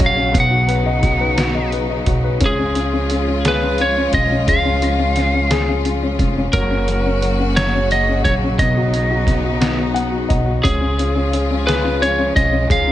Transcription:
Already playing: string section C#3 F#3 A#3 F#4, grand piano C#4
0.00 upright bass A#1, grand piano F#3, kick, closed hi-hat
0.06 lead electric guitar F5
0.17 grand piano C#4
0.33 upright bass B1, grand piano B3, string section B3 D#4, kick, closed hi-hat
0.40 lead electric guitar F#5
0.51 grand piano F#4
0.68 grand piano B4, closed hi-hat
0.86 grand piano D#5
1.03 grand piano F#4, kick, snare, closed hi-hat
1.20 grand piano B4
1.38 grand piano F#4, snare, closed hi-hat
1.55 grand piano D#5
1.72 grand piano B4, closed hi-hat
1.90 grand piano D#5
2.06 upright bass B1, grand piano F#4, kick, closed hi-hat
2.24 grand piano B4
2.40 upright bass C#2, string section F3 G#3 F4, grand piano C#4, kick, closed hi-hat
2.46 lead electric guitar G#4
2.59 grand piano C#4
2.75 grand piano C#4, closed hi-hat
2.94 grand piano C#4
3.10 grand piano C#4, closed hi-hat
3.28 grand piano C#4
3.45 grand piano G#4, lead electric guitar B4, snare, closed hi-hat
3.62 grand piano C#4
3.78 grand piano C#4, lead electric guitar C#5, closed hi-hat
3.97 grand piano C#4
4.13 upright bass B1, grand piano C#4, lead electric guitar D#5, kick, closed hi-hat
4.32 grand piano C#4
4.48 upright bass C#2, grand piano G#3, lead electric guitar F5, kick, closed hi-hat
4.65 grand piano C#4
4.82 grand piano C#4, closed hi-hat
4.99 grand piano C#4
5.16 grand piano C#4, snare, closed hi-hat
5.34 grand piano C#4
5.50 grand piano G#4, snare, closed hi-hat
5.69 grand piano C#4
5.85 grand piano C#4, closed hi-hat
6.03 grand piano C#4
6.19 upright bass F1, grand piano C#4, kick, closed hi-hat
6.37 grand piano C#4
6.53 upright bass F#1, string section C#3 F#3 A#3 F#4, grand piano F#3, lead electric guitar A#4, kick, closed hi-hat
6.71 grand piano C#4
6.88 grand piano F#3, closed hi-hat
7.06 grand piano C#4
7.22 grand piano F#3, closed hi-hat
7.40 grand piano C#4
7.56 grand piano F#3, lead electric guitar C#5, snare, closed hi-hat
7.75 grand piano C#4
7.91 grand piano F#3, lead electric guitar D#5, closed hi-hat
8.09 grand piano C#4
8.24 upright bass A#1, grand piano F#3, lead electric guitar C#5, kick, closed hi-hat
8.44 grand piano C#4
8.58 upright bass B1, string section B3 D#4, grand piano B3, lead electric guitar D#5, kick, closed hi-hat
8.77 grand piano F#4
8.93 grand piano B3, closed hi-hat
9.11 grand piano F#4
9.27 grand piano B3, kick, snare, closed hi-hat
9.44 grand piano F#4
9.60 grand piano B3, snare, closed hi-hat
9.77 grand piano F#4
9.94 grand piano B3 F#5, closed hi-hat
10.11 grand piano F#4
10.29 upright bass B1, grand piano B3 D#5, kick, closed hi-hat
10.46 grand piano F#4
10.63 upright bass C#2, string section C#3 F3 G#3 F4, grand piano C#4, lead electric guitar G#4, kick, closed hi-hat
10.81 grand piano C#4
10.99 grand piano C#4, closed hi-hat
11.15 grand piano C#4
11.33 grand piano C#4, closed hi-hat
11.51 grand piano C#4
11.67 grand piano G#4, lead electric guitar B4, snare, closed hi-hat
11.85 grand piano C#4
12.02 grand piano C#4, lead electric guitar C#5, closed hi-hat
12.18 grand piano C#4
12.36 upright bass B1, grand piano C#4, lead electric guitar D#5, kick, closed hi-hat
12.52 grand piano C#4
12.69 upright bass C#2, grand piano G#3, string section D#4, lead electric guitar F5, kick, closed hi-hat
12.87 grand piano C#4

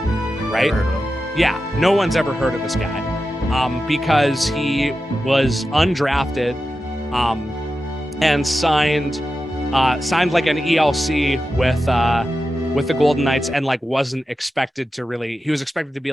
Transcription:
Already playing: french horn section E3 E4, viola section C4, violin section E4 A4
0.04 double bass section A1, cello section A2, viola section A3, trumpet section B4, violin section B5, taiko
0.38 double bass section A1, cello section A2, viola section E3, trumpet section D5, violin section D6
0.72 double bass section A1, cello section A2, french horn section E3 E4, viola section A3 C4, violin section E4 A4 C6, trumpet section C5, taiko
1.39 double bass section A1, cello section A2, viola section C3, trumpet section A4, violin section A5
1.73 double bass section A1, cello section A2, viola section A3
2.06 double bass section A1, cello section A2, viola section E3, trumpet section E4, violin section E5
2.41 double bass section A1, cello section A2, viola section C3
2.74 double bass section A1, cello section A2, viola section A3, taiko
3.08 double bass section A1, cello section A2, viola section E3
3.41 double bass section A1, cello section A2, viola section A3, trumpet section E4, violin section E5, taiko
4.09 double bass section A1, cello section A2, viola section C3
4.42 double bass section A1, cello section A2, viola section A3
4.76 double bass section A1, cello section A2, viola section E3
5.11 double bass section A1, cello section A2, viola section C3, taiko high
5.44 double bass section A1, cello section A2, viola section A3, taiko high
5.78 double bass section A1, cello section A2, viola section E3, taiko low
6.11 cello section D2, double bass section D2, french horn section A3 F#4, viola section D4, violin section A4 F#5, taiko
6.46 viola section D4, violin section A4 F#5
6.79 cello section D2, viola section D4, violin section A4 F#5
7.13 viola section D4, violin section A4 F#5, taiko
7.46 cello section D2, viola section D4, violin section A4 F#5
7.80 viola section D4, violin section A4 F#5
8.13 cello section D2, viola section D4, violin section A4 F#5
8.47 viola section D4, violin section A4 F#5
8.81 cello section D2, double bass section D2, viola section D4, violin section A4 F#5
9.14 viola section D4, violin section A4 F#5
9.48 cello section D2, viola section D4, violin section A4 F#5
9.82 viola section D4, violin section A4 F#5
10.17 cello section D2, viola section D4, violin section A4 F#5
10.50 viola section D4, violin section A4 F#5
10.84 cello section D2, viola section D4, violin section A4 F#5
11.19 viola section D4, violin section A4 F#5
11.52 double bass section E1, cello section E2, viola section B3, french horn section B3 G4, violin section G4 E5, taiko
11.86 viola section B3, violin section G4 E5
12.19 cello section E2, viola section B3, violin section G4 E5
12.53 viola section B3, violin section G4 E5
12.88 cello section E2, viola section B3, violin section G4 E5
13.21 viola section B3, violin section G4 E5

